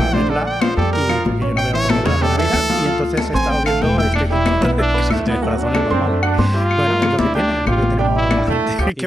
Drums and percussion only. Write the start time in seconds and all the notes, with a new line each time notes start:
0.13 high conga
0.29 high conga
0.45 high conga
0.61 high conga, claves
0.78 high conga
0.94 high conga
1.10 high conga, claves
1.26 high conga
1.42 high conga
1.57 high conga, claves
1.74 high conga
1.89 high conga, claves
2.06 high conga
2.21 high conga
2.37 high conga
2.53 high conga, claves
2.70 high conga
2.86 high conga
3.02 high conga
3.17 high conga, claves
3.34 high conga
3.50 high conga
3.66 high conga, claves
3.82 high conga
3.98 high conga
4.14 high conga, claves
4.30 high conga
4.46 high conga, claves
4.62 high conga
4.78 high conga
4.94 high conga
5.11 high conga, claves
5.27 high conga
5.43 high conga
5.59 high conga
5.75 high conga, claves
5.91 high conga
6.07 high conga
6.23 high conga, claves
6.39 high conga
6.71 high conga, claves
6.86 high conga
7.02 high conga, claves
7.19 high conga
7.35 high conga
7.51 high conga
7.66 high conga, claves
7.82 high conga
7.99 high conga
8.15 high conga
8.31 high conga, claves
8.47 high conga
8.63 high conga
8.79 high conga, claves